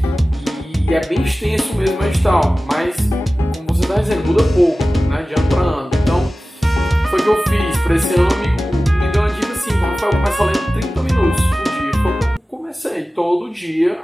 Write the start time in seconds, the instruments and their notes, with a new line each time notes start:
Already playing: picked electric bass D#2
0.04 hollow-body jazz guitar F#3 C#4 F4 G#4
0.17 picked electric bass D#2, muted hollow-body jazz guitar stroke, kick, closed hi-hat
0.32 muted hollow-body jazz guitar stroke, snare
0.46 muted hollow-body jazz guitar stroke, snare, closed hi-hat
0.60 muted hollow-body jazz guitar stroke, muted picked electric bass stroke
0.74 picked electric bass F#2, kick, closed hi-hat
0.88 hollow-body jazz guitar F#3 C#4 F4 G#4
1.02 muted hollow-body jazz guitar stroke, muted picked electric bass stroke, closed hi-hat
1.16 picked electric bass C#2, hollow-body jazz guitar F#3 C#4 F4 G#4, kick
1.30 muted hollow-body jazz guitar stroke, closed hi-hat
1.45 picked electric bass D#2, muted hollow-body jazz guitar stroke
1.58 muted picked electric bass stroke, muted hollow-body jazz guitar stroke, snare, closed hi-hat
1.72 picked electric bass A#1, muted hollow-body jazz guitar stroke
1.86 hollow-body jazz guitar F#3 C#4 F4 G#4, snare, closed hi-hat
2.00 picked electric bass D#2, hollow-body jazz guitar F#3 C#4 F4 A#4, snare
2.14 picked electric bass F2, muted hollow-body jazz guitar stroke, kick, closed hi-hat
2.28 hollow-body jazz guitar G#3 C4 D#4 G#4
2.42 picked electric bass F2, muted hollow-body jazz guitar stroke, kick, closed hi-hat
2.56 muted hollow-body jazz guitar stroke, snare
2.70 muted hollow-body jazz guitar stroke, snare, closed hi-hat
2.84 muted hollow-body jazz guitar stroke, muted picked electric bass stroke
2.98 picked electric bass G#2, kick, closed hi-hat
3.12 hollow-body jazz guitar G#3 C4 D#4 G#4
3.26 muted picked electric bass stroke, kick, closed hi-hat
3.39 picked electric bass D#2, hollow-body jazz guitar G#3 C4 D#4 G#4
3.54 muted hollow-body jazz guitar stroke, closed hi-hat
3.68 picked electric bass F2, muted hollow-body jazz guitar stroke, kick
3.82 muted hollow-body jazz guitar stroke, muted picked electric bass stroke, snare, closed hi-hat
3.96 picked electric bass C2, muted hollow-body jazz guitar stroke, kick
4.10 hollow-body jazz guitar G#3 C4 D#4 G#4, snare, closed hi-hat
4.23 picked electric bass D#2, hollow-body jazz guitar G#3 C4 D#4 A#4, snare
4.38 picked electric bass F1, hollow-body jazz guitar G#3 C4 D#4, kick, snare, crash
4.80 picked electric bass F1, hollow-body jazz guitar G#3 C4 D#4 G#4, kick, snare
4.94 picked electric bass F1, hollow-body jazz guitar G#3 C4 D#4 G#4, kick, snare
5.36 picked electric bass F1, hollow-body jazz guitar G#3 C4 D#4 G#4, kick, snare
5.50 picked electric bass F1, hollow-body jazz guitar G#3 C4 D#4 G#4, kick, snare
5.91 picked electric bass F1, hollow-body jazz guitar G#3 C4 D#4 G#4, kick, snare
6.06 picked electric bass F1, hollow-body jazz guitar G#3 C4 D#4 G#4, kick, snare, crash
6.62 picked electric bass D#2, oboe A#4, muted hollow-body jazz guitar stroke, kick, closed hi-hat, crash
6.76 hollow-body jazz guitar F#3 C#4 F4 G#4
6.90 picked electric bass D#2, muted hollow-body jazz guitar stroke, kick, closed hi-hat
7.04 oboe D#5, muted hollow-body jazz guitar stroke, snare
7.18 muted hollow-body jazz guitar stroke, snare, closed hi-hat
7.32 muted hollow-body jazz guitar stroke, muted picked electric bass stroke
7.46 picked electric bass F#2, oboe C#5, kick, closed hi-hat
7.60 hollow-body jazz guitar F#3 C#4 F4 G#4
7.74 oboe A#4, muted picked electric bass stroke, kick, closed hi-hat
7.88 picked electric bass C#2, oboe G#4, muted hollow-body jazz guitar stroke
8.02 hollow-body jazz guitar F#3 C#4 F4 G#4, closed hi-hat
8.17 picked electric bass D#2, oboe A#4, muted hollow-body jazz guitar stroke, kick
8.30 muted hollow-body jazz guitar stroke, muted picked electric bass stroke, snare, closed hi-hat
8.44 picked electric bass A#1, muted hollow-body jazz guitar stroke, kick
8.58 hollow-body jazz guitar F#3 C#4 F4 G#4, snare, closed hi-hat
8.72 picked electric bass C#2, hollow-body jazz guitar F#3 C#4 F4 A#4, snare
8.86 picked electric bass D#2, oboe G#4, muted hollow-body jazz guitar stroke, kick, closed hi-hat
9.00 hollow-body jazz guitar F#3 C#4 F4 G#4
9.14 picked electric bass D#2, kick, closed hi-hat
9.28 oboe G#4, muted hollow-body jazz guitar stroke, snare
9.42 muted hollow-body jazz guitar stroke, snare, closed hi-hat
9.56 muted hollow-body jazz guitar stroke, muted picked electric bass stroke
9.63 oboe C#5
9.70 picked electric bass F#2, oboe A#4, kick, closed hi-hat
9.83 hollow-body jazz guitar F#3 C#4 F4 G#4
9.98 muted hollow-body jazz guitar stroke, muted picked electric bass stroke, closed hi-hat
10.12 picked electric bass C#2, hollow-body jazz guitar F#3 C#4 F4 G#4, kick
10.25 oboe C#5, muted hollow-body jazz guitar stroke, closed hi-hat
10.39 picked electric bass D#2, muted hollow-body jazz guitar stroke
10.54 muted hollow-body jazz guitar stroke, muted picked electric bass stroke, snare, closed hi-hat
10.68 picked electric bass A#1
10.82 hollow-body jazz guitar F#3 C#4 F4 G#4, snare, closed hi-hat
10.96 picked electric bass D#2, muted hollow-body jazz guitar stroke, snare
11.09 picked electric bass F2, oboe C5, muted hollow-body jazz guitar stroke, kick, closed hi-hat
11.23 hollow-body jazz guitar G#3 C4 D#4 G#4
11.38 picked electric bass F2, muted hollow-body jazz guitar stroke, kick, closed hi-hat
11.51 oboe D#5, muted hollow-body jazz guitar stroke, snare
11.65 muted hollow-body jazz guitar stroke, snare, closed hi-hat
11.80 muted hollow-body jazz guitar stroke, muted picked electric bass stroke
11.93 picked electric bass G#2, oboe C5, kick, closed hi-hat
12.07 hollow-body jazz guitar G#3 C4 D#4 G#4
12.21 oboe A#4, muted picked electric bass stroke, muted hollow-body jazz guitar stroke, kick, closed hi-hat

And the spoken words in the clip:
E, e, é bem extenso mesmo o edital, mas, como você está dizendo, muda pouco, né, de ano para ano. Então, foi o que eu fiz. Para esse ano, um amigo me deu uma dica assim: Rafael, começa lendo 30 minutos por dia. Foi o que eu comecei todo dia.